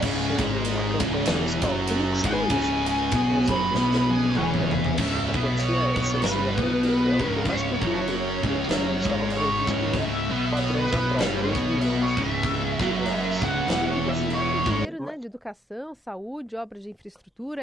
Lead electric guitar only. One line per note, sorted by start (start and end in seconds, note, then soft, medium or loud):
2.26 2.50 G#5 loud
2.51 2.86 G#5 loud
2.87 3.47 G#5 loud
3.49 4.09 B5 medium
4.11 4.36 G#5 loud
4.37 4.72 C#5 medium
4.37 4.97 G#5 loud
4.72 5.59 E5 loud
5.59 6.23 C#5 medium
6.23 6.85 B4 medium
6.86 7.27 B4 medium
7.27 7.43 A#4 medium
7.49 9.31 C#5 medium
9.32 9.69 C#5 medium
9.70 9.96 C#5 medium
9.96 10.59 E5 loud
10.59 10.76 C#5 medium
10.76 11.20 B4 medium
11.21 11.38 C#5 loud
11.40 11.81 C#5 medium
11.82 12.02 E5 medium
12.02 12.21 C#5 loud
12.22 13.45 E5 loud
13.43 13.67 F#5 loud
13.70 13.87 F#5 loud
13.89 14.08 C#5 medium
14.08 14.33 E5 loud
14.34 14.69 C#5 medium
14.71 14.85 C#5 medium